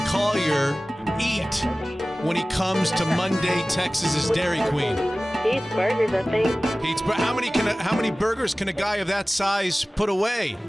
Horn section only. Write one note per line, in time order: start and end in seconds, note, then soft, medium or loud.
0.00 0.32 D4 medium
0.00 0.32 D5 loud
0.34 0.86 C#4 medium
0.34 0.85 C#5 loud
1.08 1.60 A3 medium
1.08 1.60 A4 medium
1.64 1.81 A3 medium
1.64 1.81 A4 medium
1.82 1.91 B3 medium
1.82 1.92 B4 medium
1.99 2.34 D4 medium
1.99 2.34 D5 medium
2.74 2.91 D4 medium
2.74 2.91 D5 loud
2.94 3.28 D4 medium
2.94 3.28 D5 loud
3.31 3.83 C#4 medium
3.31 3.82 C#5 loud
4.04 4.56 A3 medium
4.04 4.56 A4 loud
4.59 4.68 A3 medium
4.59 4.67 A4 medium
4.77 5.12 B3 medium
4.77 5.12 B4 loud
5.15 5.52 D4 medium
5.15 5.52 D5 loud
5.54 6.05 A3 medium
5.54 6.05 A4 medium
6.08 6.26 B3 medium
6.08 6.26 B4 loud
6.27 6.44 A3 medium
6.27 6.44 A4 medium
6.45 6.54 A3 loud
6.45 6.54 E4 loud
6.45 6.54 G4 loud
6.45 6.54 A4 loud
6.63 6.72 A3 loud
6.63 6.72 E4 loud
6.63 6.73 G4 loud
6.63 6.72 A4 loud
7.18 7.27 A3 medium
7.18 7.28 E4 loud
7.18 7.27 G4 loud
7.18 7.27 A4 loud
7.56 7.65 A3 loud
7.56 7.65 E4 loud
7.56 7.65 G4 loud
7.56 7.65 A4 loud
7.91 8.09 A3 medium
7.91 8.09 A4 medium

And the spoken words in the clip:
Collier eat when he comes to Munday, Texas's Dairy Queen? He eats burgers, I think. He eats, how many can a, how many burgers can a guy of that size put away?